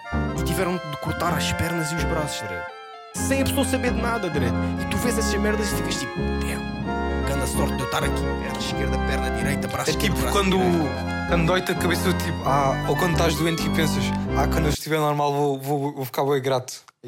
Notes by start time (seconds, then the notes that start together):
Already playing: A#5
0.05 D5 F5
0.11 D2 D3 G3 A#3 D4 G4
0.28 C5 E5
0.34 C2 C3 E3 G3 C4 E4 G4 C6
0.39 C5 F5
0.48 E5 G5
0.72 C5 E5
1.06 D#2 C5 F5
1.11 D2
1.17 D#2
1.24 E2 C4 F4
1.28 F2 F3 A3 C4 A4 A5
1.52 D5
1.76 C5
1.96 C2 C3 F3 A3 C4 F4 A4
2.23 D5
2.46 C5
2.69 A4 G5
2.93 F5
3.15 F2 F3 G#3 C4 F4 G#4 C5 G#5
3.40 C5 E5
3.53 C#5 F5
3.64 C5 G5
3.86 C2 C3 F3 G#3 C4 F4 G#4 C#5 F5
3.97 C5 E5
4.09 C5 F5
4.31 F2 F3 G#3 C4 F4 G#4 F5 G#5
4.35 G#4
4.42 E5 G5
4.54 C5 F5
4.77 B1 G#4 C#5
4.85 A#1
4.92 B1
4.99 C2 C#2 F3 G#3 C#4 F4 G#4 F5
5.03 C#2 C#3 C#4 G#4
5.24 G#4
5.45 B4 A#5
5.49 C5
5.59 A#4
5.70 G#1 G#2 F3 G#3 C#4 F4 G#4
5.93 F4 G#5
6.16 C#2 C#3 F3 G#3 C#4 F4 G#4
6.63 B1
6.68 A#1
6.73 B1
6.79 C2
6.84 C#2 C#3 F3 A#3 C#4 F4 A#4 A#5
7.09 A#4 C#5
7.23 C5 E5
7.33 C#5 F5
7.53 C#2 C#3 F3 A#3 C#4 F4 A#4
7.57 A#4 C#5
7.68 G#4 C5
7.79 A#4 C#5
7.99 C#2 C#3 F3 A#3 C#4 F4 A#4 F5
8.04 C#5
8.11 C5 E5
8.23 A#4 C#5
8.41 C#5
8.47 A#1 G4 C5
8.53 A1
8.60 A#1
8.66 B1 C4
8.70 C2 C3 E3 G3 C4 E4 G4 G5
8.93 E5
9.17 E5 G5
9.29 F5
9.39 G1 G2 E3 G3 C4 E4 G4 E5
9.63 C5 G5
9.86 C2 C3 E3 G3 C4 E4 G4 C6
9.90 G4
10.12 A#5
10.57 F2 F3 G#3 C4 F4 G#4 C5 E5 G#5
10.61 G#4
10.83 C#5 F5
10.95 E5 G5
11.07 F5 G#5
11.28 C2 C3 F3 G#3 C4 F4 G#4 E5 G5
11.45 E5
11.52 F5 G#5
11.75 F2 F3 G#3 C4 F4 G#4
11.99 C5 A#5
12.43 G1 G2 D3 G3 B3 D4 G4 B4 B5
12.47 G4 D5
12.71 D5 F#5
12.84 E5 G5
12.95 D5 A5
13.12 D2 D3 G3 B3 D4 G4
13.17 E5 G5
13.35 G4 C#6
13.47 A4
13.56 G1 G2 D3 G3 B3 D4 G4
13.60 G4
13.69 G4
13.81 B5
14.05 A5
14.25 C2 C3 G3 A#3 C4 E4 A#4 G5
14.31 G4 C5
14.53 C5 E5
14.64 C#5 F5